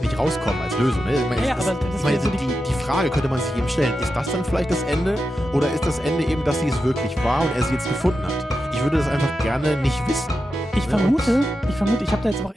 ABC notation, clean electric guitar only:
X:1
M:4/4
L:1/16
Q:1/4=134
K:Bmix
V:1 name="Clean electric guitar"
z2 [DFB] z3 [DFB] z3 [DFB] z3 [DFB] z | z2 [EGB] z3 [EGB] z3 [EGB] z3 [EGB] z | z2 [DFB] z3 [DFB] z3 [DFB] z3 [DFB] z | z2 [EGB] z3 [EGB] z3 [EGB] z3 [EGB] z |
z2 [DFB] z3 [DFB] z3 [DFB] z3 [DFB] z | z2 [EGB] z3 [EGB] z3 [EGB] z3 [EGB] z | z2 [DFB] z3 [DFB] z3 [DFB] z3 [DFB] z |]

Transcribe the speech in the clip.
nicht rauskommen als Lösung. Ne? Ich meine, ja, ja, aber das ich meine so die, die, die Frage könnte man sich eben stellen, ist das dann vielleicht das Ende oder ist das Ende eben, dass sie es wirklich war und er sie jetzt gefunden hat? Ich würde das einfach gerne nicht wissen. Ich ne? vermute, Und ich vermute, ich habe da jetzt auch